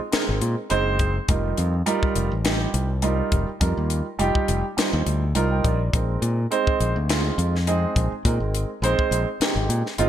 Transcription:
0.12 grand piano G#3 C4 D#4 A#4, muted fingered electric bass stroke, snare, closed hi-hat
0.29 fingered electric bass G#1
0.41 fingered electric bass A#2, closed hi-hat
0.70 fingered electric bass F#1, grand piano G#3 C4 D#4 C5, closed hi-hat
0.99 kick, closed hi-hat
1.28 fingered electric bass F1, grand piano G3 D#4 F4 A#4, kick, closed hi-hat
1.57 fingered electric bass F2, closed hi-hat
1.86 grand piano G3 D#4 F4 A#4, closed hi-hat
2.03 muted fingered electric bass stroke, kick
2.16 fingered electric bass F1, closed hi-hat
2.32 fingered electric bass A1
2.44 grand piano G3 D#4 F4 G4, snare, closed hi-hat
2.74 fingered electric bass C2, closed hi-hat
3.02 grand piano G3 D#4 F4 A#4, closed hi-hat
3.32 fingered electric bass F1, kick, closed hi-hat
3.49 muted fingered electric bass stroke
3.60 fingered electric bass F2, grand piano G3 D#4 F4 A#4, kick, closed hi-hat
3.77 fingered electric bass D#2
3.90 closed hi-hat
4.19 fingered electric bass F1, grand piano G3 D#4 F4 G4, closed hi-hat
4.35 kick
4.48 fingered electric bass F1, closed hi-hat
4.77 grand piano G3 D#4 F4 C5, muted fingered electric bass stroke, snare, closed hi-hat
4.93 fingered electric bass D#2
5.06 fingered electric bass D2, closed hi-hat
5.35 fingered electric bass C2, grand piano G3 D#4 F4 A#4 A#5, closed hi-hat
5.51 grand piano G5
5.64 fingered electric bass A#1, grand piano D5, kick, closed hi-hat
5.93 fingered electric bass A#1, grand piano G#3 C4 D#4 A#4, kick, closed hi-hat
6.22 fingered electric bass A#2, closed hi-hat
6.51 grand piano G#3 C4 D#4 C5, closed hi-hat
6.67 muted fingered electric bass stroke, kick
6.80 fingered electric bass A#1, closed hi-hat
6.96 fingered electric bass D2
7.09 grand piano G#3 C4 D#4 F4, snare, closed hi-hat
7.38 fingered electric bass F2, closed hi-hat
7.56 snare
7.67 grand piano G#3 C4 D#4 G#4, closed hi-hat
7.96 fingered electric bass A#1, kick, closed hi-hat
8.12 muted fingered electric bass stroke
8.25 fingered electric bass A#2, grand piano G#3 C4 D#4 A#4, kick, closed hi-hat
8.40 fingered electric bass G#1
8.55 closed hi-hat
8.82 fingered electric bass A#1, grand piano G#3 C4 D#4 C5, closed hi-hat
8.99 muted fingered electric bass stroke, kick
9.11 fingered electric bass A#1, closed hi-hat
9.40 grand piano G#3 C4 D#4 G4, muted fingered electric bass stroke, snare, closed hi-hat
9.56 fingered electric bass G#1
9.69 fingered electric bass A#2, closed hi-hat
9.86 snare
9.98 fingered electric bass G1, grand piano G#3 C4 D#4 F4, closed hi-hat

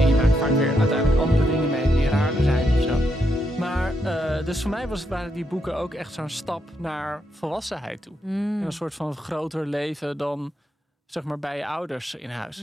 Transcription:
Already playing: analog synth bass A1, string machine A3 C#4 E4 B4 E5
0.23 analog synth bass A1
0.50 analog synth bass C#3
0.77 analog synth bass A2
1.04 analog synth bass E1, string machine B3 E4 F#4 F#5
1.31 analog synth bass A1
1.85 analog synth bass E1
2.12 analog synth bass G#2
2.39 analog synth bass D2
2.66 analog synth bass B1
2.93 analog synth bass E1
3.20 analog synth bass A1
3.74 analog synth bass E1
4.01 analog synth bass G#2
4.28 analog synth bass D2
4.56 analog synth bass B1
4.82 analog synth bass E1
5.09 analog synth bass A1
5.36 string machine G#3 C#4 C#5
5.64 analog synth bass C#2
5.91 analog synth bass E3
6.18 analog synth bass B2
6.44 analog synth bass G#2
6.72 analog synth bass C#2
6.99 analog synth bass F#2
7.53 analog synth bass C#2, string machine B4
7.80 analog synth bass E3
8.07 analog synth bass B2
8.34 analog synth bass G#2
8.61 analog synth bass C#2
8.88 analog synth bass C#2
9.15 analog synth bass B2
9.42 analog synth bass C#2

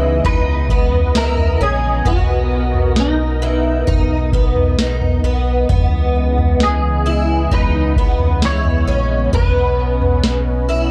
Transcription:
Already playing: fingered electric bass C#2, analog synth pad C#3 E3 G#3 B3 D#5, twelve-string acoustic guitar E3, clean electric guitar D#4
0.24 fingered electric bass C#2, twelve-string acoustic guitar D#4, clean electric guitar B4, kick, floor tom
0.69 twelve-string acoustic guitar B3, kick
0.93 floor tom
1.15 twelve-string acoustic guitar E4, clean electric guitar A#4, snare
1.37 floor tom
1.60 fingered electric bass A#1, twelve-string acoustic guitar C#4, clean electric guitar G#4
2.05 fingered electric bass B1, twelve-string acoustic guitar B3, clean electric guitar F#4, analog synth pad A#4, kick, floor tom
2.74 floor tom
2.96 clean electric guitar D#4, snare
3.42 twelve-string acoustic guitar E3
3.87 fingered electric bass B1, twelve-string acoustic guitar D#4, kick, floor tom
4.33 twelve-string acoustic guitar B3, kick
4.56 floor tom
4.79 twelve-string acoustic guitar D#4, snare
5.01 floor tom
5.23 fingered electric bass B1, twelve-string acoustic guitar B3
5.69 fingered electric bass C#2, analog synth pad C#3 E3 G#3, twelve-string acoustic guitar B3, kick, floor tom
6.38 floor tom
6.60 clean electric guitar G#4, snare
7.06 twelve-string acoustic guitar E4
7.51 fingered electric bass C#2, twelve-string acoustic guitar D#4, clean electric guitar B4, kick, floor tom
7.96 twelve-string acoustic guitar B3, kick
8.20 floor tom
8.42 twelve-string acoustic guitar E4, clean electric guitar C#5, snare
8.65 floor tom
8.87 fingered electric bass A#1, twelve-string acoustic guitar C#4
9.33 fingered electric bass B1, twelve-string acoustic guitar B3, analog synth pad C#4, clean electric guitar B4, kick, floor tom
10.02 floor tom
10.24 snare
10.69 twelve-string acoustic guitar E4

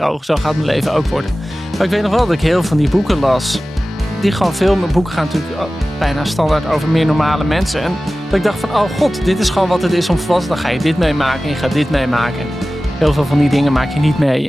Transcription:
0.37 picked electric bass A1, overdriven electric guitar A2 E3 A3, kick, crash
0.59 picked electric bass A1, overdriven electric guitar A2 E3, snare
0.82 picked electric bass C2, overdriven electric guitar C3 G3 C4, snare, open hi-hat
1.05 picked electric bass G2, overdriven electric guitar G3 D4 G4, kick
1.28 picked electric bass A1, overdriven electric guitar A2 E3, kick, open hi-hat
1.50 picked electric bass D#2, overdriven electric guitar D#3 A#3 D#4
1.73 picked electric bass E2, overdriven electric guitar E3 B3 E4, snare, open hi-hat
2.19 picked electric bass D2, overdriven electric guitar D3 A3 D4, kick, open hi-hat
2.40 picked electric bass A1, overdriven electric guitar A2 E3 A3, kick, snare
2.64 picked electric bass A1, overdriven electric guitar A2 E3, snare, open hi-hat
2.86 picked electric bass D2, overdriven electric guitar D3 A3 D4, kick
3.09 picked electric bass A1, overdriven electric guitar A2 E3 A3, kick, open hi-hat
3.43 snare
3.54 picked electric bass D2, overdriven electric guitar D3 A3 D4, snare, open hi-hat
3.77 picked electric bass A1, overdriven electric guitar A2 E3 A3, kick
3.99 picked electric bass A1, overdriven electric guitar A2 E3 A3, kick, open hi-hat
4.22 picked electric bass A1, overdriven electric guitar A2 E3, snare
4.44 picked electric bass C2, overdriven electric guitar C3 G3 C4, snare, open hi-hat
4.66 picked electric bass G2, overdriven electric guitar G3 D4 G4, kick
4.89 picked electric bass A1, overdriven electric guitar A2 E3, kick, open hi-hat
5.12 picked electric bass D#2, overdriven electric guitar D#3 A#3 D#4
5.24 snare
5.33 picked electric bass E2, overdriven electric guitar E3 B3 E4, snare, open hi-hat
5.79 picked electric bass D2, overdriven electric guitar D3 A3 D4, kick, open hi-hat
6.02 picked electric bass A1, overdriven electric guitar A2 E3 A3, kick
6.24 picked electric bass A1, overdriven electric guitar A2 E3, snare, open hi-hat
6.46 picked electric bass D2, overdriven electric guitar D3 A3 D4, kick
6.69 picked electric bass A1, overdriven electric guitar A2 E3 A3, snare
6.95 high tom
7.18 mid tom
7.29 mid tom
7.41 floor tom
7.51 floor tom
7.60 picked electric bass D2, overdriven electric guitar D3 A3 D4 F#4, kick, crash
7.84 picked electric bass D2, overdriven electric guitar A3 D4 F#4, lead electric guitar A5, snare
8.05 overdriven electric guitar D3 A3 D4 F#4, picked electric bass D3, lead electric guitar D5, snare, open hi-hat
8.28 overdriven electric guitar A3 D4 F#4, lead electric guitar C5, kick
8.52 picked electric bass A1, overdriven electric guitar D3 A3 D4 F#4, lead electric guitar A4, open hi-hat
8.75 overdriven electric guitar D3 A3 D4 F#4, lead electric guitar C5
8.97 picked electric bass D2, overdriven electric guitar D3 A3 D4 F#4, lead electric guitar F#4, snare, open hi-hat
9.21 picked electric bass A2, overdriven electric guitar A3 D4 F#4, kick
9.43 picked electric bass D2, overdriven electric guitar D3 A3 D4 F#4, kick, open hi-hat
9.65 picked electric bass D2, overdriven electric guitar A3 D4 F#4, snare
9.87 picked electric bass G2, overdriven electric guitar D3 A3 D4 F#4, snare, open hi-hat
10.11 picked electric bass A2, overdriven electric guitar A3 D4 F#4, kick
10.32 picked electric bass D2, overdriven electric guitar D3 A3 D4 F#4, open hi-hat
10.56 overdriven electric guitar D3 A3 D4 F#4
10.79 picked electric bass E2, overdriven electric guitar D3 A3 D4 F#4, snare, open hi-hat
11.02 picked electric bass F1, overdriven electric guitar F2 C3 F3 A3 C4 F4, kick
11.25 picked electric bass F1, overdriven electric guitar F3 A3 C4 F4, lead electric guitar E5, open hi-hat
11.46 picked electric bass F1, overdriven electric guitar A3 C4 F4, lead electric guitar C5
11.68 picked electric bass F2, overdriven electric guitar F3 A3 C4 F4, snare, open hi-hat
11.92 overdriven electric guitar A3 C4 F4, kick
12.14 picked electric bass C2, overdriven electric guitar F3 A3 C4 F4, lead electric guitar A4, open hi-hat
12.36 overdriven electric guitar F3 A3 C4 F4
12.41 lead electric guitar A4
12.51 snare
12.60 picked electric bass F1, overdriven electric guitar F3 A3 C4 F4, snare, open hi-hat
12.81 picked electric bass C2, overdriven electric guitar F2 C3 F3 A3 C4 F4, kick
12.87 overdriven electric guitar F4
13.05 picked electric bass F1, overdriven electric guitar F3 A3 C4 F4, kick, open hi-hat
13.29 picked electric bass F1, overdriven electric guitar A3 C4 F4, lead electric guitar F#5
13.50 picked electric bass A1, overdriven electric guitar F3 A3 C4 F4, lead electric guitar A5, snare, open hi-hat
13.74 picked electric bass C2, overdriven electric guitar A3 C4 F4, lead electric guitar F#5, kick
13.96 picked electric bass F1, overdriven electric guitar F3 A3 C4 F4, open hi-hat
14.00 lead electric guitar A5
14.18 overdriven electric guitar F4

